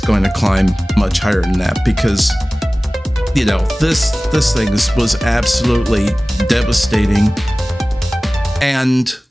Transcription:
<<
  \new Staff \with { instrumentName = "Synth pluck" } { \time 4/4 \key f \lydian \tempo 4 = 139 g''16 r16 f''8 r16 g''8 r16 f''8 r16 f''16 r16 g''8 r16 | fis''16 r16 e''8 r16 fis''8 r16 e''8 r16 c''16 r16 b'8 r16 | e''16 r16 d''8 r16 e''8 r16 d''8 r16 d''16 r16 e''8 r16 | d''16 r16 c''8 r16 d''8 r16 c''8 r16 c''16 r16 d''8 r16 |
a''16 r16 g''8 r16 a''8 r16 g''8 r16 g''16 r16 a''8 r16 | }
  \new Staff \with { instrumentName = "Grand piano" } { \time 4/4 \key f \lydian r1 | r1 | a'4. b'4. d''4~ | d''8 c''4 d''2~ d''8 |
a'4. c''4. d''4 | }
  \new Staff \with { instrumentName = "Analog synth bass" } { \clef bass \time 4/4 \key f \lydian r16 f,16 f,16 f,16 r16 f,16 f,16 f,16 r16 f,,16 f,16 f,16 r16 f,16 f,16 f,16 | r16 d,16 d,16 d,16 r16 d,16 d,16 d,16 r16 d,,16 d,16 d,16 r16 d,16 d,16 d,16 | r16 a,,16 a,,16 a,,16 r16 a,,16 a,,16 a,,16 r16 a,16 a,,16 a,,16 r16 a,,16 a,,16 a,,16 | r16 c,16 c,16 c,16 r16 c,16 c,16 c,16 r16 g,,16 c,16 c,16 r16 c,16 c,16 c,16 |
r16 f,16 f,16 f,16 r16 f,16 f,16 f,16 r16 f,,16 f,16 f,16 r16 f,16 f,16 f,16 | }
  \new DrumStaff \with { instrumentName = "Drums" } \drummode { \time 4/4 <hh bd>16 hh16 hh16 hh16 <hh bd>16 hh16 hh16 hh16 <hh bd>16 hh16 hh16 hh16 <hh bd>16 hh16 hh16 hh16 | <hh bd>16 hh16 hh16 hh16 <hh bd>16 hh16 hh16 hh16 <hh bd>16 hh16 hh16 hh16 <hh bd>16 hh16 hh16 hh16 | <hh bd>16 hh16 hho16 hh16 <hh bd sn>16 hh16 hho16 hh16 <hh bd>16 hh16 hho16 hh16 <hh bd sn>16 hh16 hho16 hh16 | <hh bd>16 hh16 hho16 hh16 <hh bd sn>16 hh16 hho16 hh16 <hh bd>16 hh16 hho16 hh16 <hh bd sn>16 hh16 hho16 hh16 |
<hh bd>16 hh16 hho16 hh16 <hh bd sn>16 hh16 hho16 hh16 <hh bd>16 hh16 hho16 hh16 <hh bd sn>16 hh16 hho16 hh16 | }
>>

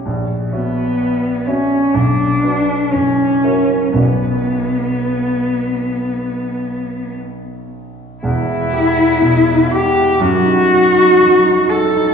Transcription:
<<
  \new Staff \with { instrumentName = "Grand piano" } { \time 4/4 \key b \minor \tempo 4 = 60 ais,,8 <fis' cis'' e''>4 <fis' cis'' e''>8 b,,8 <fis' b' d''>8 fis,,8 <fis' ais' e''>8 | <b,, fis' b' d''>1 | \key e \minor <e,, e,>16 e'16 g'16 e'16 b,16 e'16 g'16 e'16 fis,16 dis'16 fis'16 dis'16 fis16 dis'16 fis'16 dis'16 | }
  \new Staff \with { instrumentName = "Cello" } { \time 4/4 \key b \minor r8 b4 cis'8 d'4 cis'4 | b2. r4 | \key e \minor e'4. g'8 fis'4. a'8 | }
>>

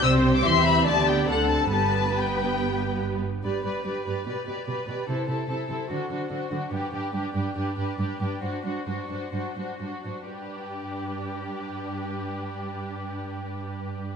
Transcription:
<<
  \new Staff \with { instrumentName = "Violin section" } { \time 4/4 \key g \major \tempo 4 = 139 e'''8. d'''16 c'''8 b''8 a''8 g''8 fis''8 a''8 | a''4 g''2 r4 | d''8 d''8 d''8 d''8 d''8 d''8 d''8 d''8 | c''8 c''8 c''8 c''8 c''8 c''8 c''8 c''8 |
b'8 b'8 b'8 b'8 b'8 b'8 b'8 b'8 | c''8 c''8 c''8 c''8 c''8 c''8 c''8 c''8 | b'1~ | b'1 | }
  \new Staff \with { instrumentName = "Violin section" } { \time 4/4 \key g \major c''4 e''4 d''4 a'4 | b'2.~ b'8 r8 | b'8 b'8 b'8 b'8 b'8 b'8 b'8 b'8 | a'8 a'8 a'8 a'8 fis'8 fis'8 fis'8 fis'8 |
g'8 g'8 g'8 g'8 g'8 g'8 g'8 g'8 | fis'8 fis'8 fis'8 fis'8 fis'8 fis'8 fis'8 fis'8 | g'1~ | g'1 | }
  \new Staff \with { instrumentName = "Viola section" } { \time 4/4 \key g \major <c' g'>4 <c' g'>4 <b g'>4 <c' a'>4 | <b g'>4 <b g'>2~ <b g'>8 r8 | g'8 g'8 g'8 g'8 g'8 g'8 g'8 g'8 | e'8 e'8 e'8 e'8 d'8 d'8 d'8 d'8 |
d'8 d'8 d'8 d'8 d'8 d'8 d'8 d'8 | d'8 d'8 d'8 d'8 d'8 d'8 d'8 d'8 | d'1~ | d'1 | }
  \new Staff \with { instrumentName = "Cello section" } { \clef bass \time 4/4 \key g \major c4 e4 d4 d4 | g,2.~ g,8 r8 | g,8 g,8 g,8 g,8 b,8 b,8 b,8 b,8 | c8 c8 c8 c8 d8 d8 d8 d8 |
g,8 g,8 g,8 g,8 g,8 g,8 g,8 g,8 | g,8 g,8 g,8 g,8 g,8 g,8 g,8 g,8 | g,1~ | g,1 | }
  \new Staff \with { instrumentName = "Double bass section" } { \clef bass \time 4/4 \key g \major c,4 e,4 d,4 d,4 | g,,2.~ g,,8 r8 | r1 | r1 |
r1 | r1 | r1 | r1 | }
>>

